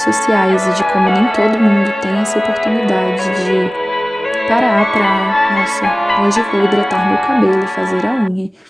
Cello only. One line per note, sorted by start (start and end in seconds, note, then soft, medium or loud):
0.00 0.55 A2 medium
0.54 1.09 G#2 medium
1.08 2.16 A2 medium
2.14 2.67 E2 medium
2.68 3.19 D#2 medium
3.21 4.27 E2 medium
4.26 4.78 A2 medium
4.79 5.33 G#2 loud
5.32 5.86 A2 medium
5.84 6.38 G#2 loud
6.38 6.94 A2 medium
6.93 7.50 E2 medium
7.48 8.28 A2 medium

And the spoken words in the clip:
sociais e de como nem todo mundo tem essa oportunidade de parar para, nossa, hoje vou hidratar meu cabelo e fazer a unha.